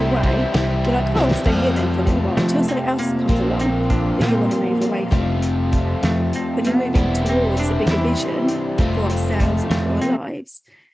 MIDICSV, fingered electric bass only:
0, 0, Header, 1, 2, 480
1, 0, Start_track
1, 0, Tempo, 610998
1, 1145, Time_signature, 6, 3, 24, 8
1, 7996, End_track
2, 0, Start_track
2, 0, Title_t, "Fingered electric bass"
2, 0, Program_c, 0, 33
2, 0, Note_on_c, 0, 36, 101
2, 344, Note_off_c, 0, 36, 0
2, 427, Note_on_c, 0, 36, 93
2, 1065, Note_off_c, 0, 36, 0
2, 1144, Note_on_c, 0, 41, 85
2, 1784, Note_off_c, 0, 41, 0
2, 1862, Note_on_c, 0, 53, 83
2, 2076, Note_off_c, 0, 53, 0
2, 2584, Note_on_c, 0, 34, 88
2, 3224, Note_off_c, 0, 34, 0
2, 3299, Note_on_c, 0, 46, 87
2, 3515, Note_off_c, 0, 46, 0
2, 4021, Note_on_c, 0, 29, 93
2, 4662, Note_off_c, 0, 29, 0
2, 4737, Note_on_c, 0, 41, 84
2, 4954, Note_off_c, 0, 41, 0
2, 5462, Note_on_c, 0, 28, 93
2, 6102, Note_off_c, 0, 28, 0
2, 6177, Note_on_c, 0, 40, 84
2, 6394, Note_off_c, 0, 40, 0
2, 6902, Note_on_c, 0, 29, 91
2, 7542, Note_off_c, 0, 29, 0
2, 7621, Note_on_c, 0, 41, 87
2, 7835, Note_off_c, 0, 41, 0
2, 7996, End_track
0, 0, End_of_file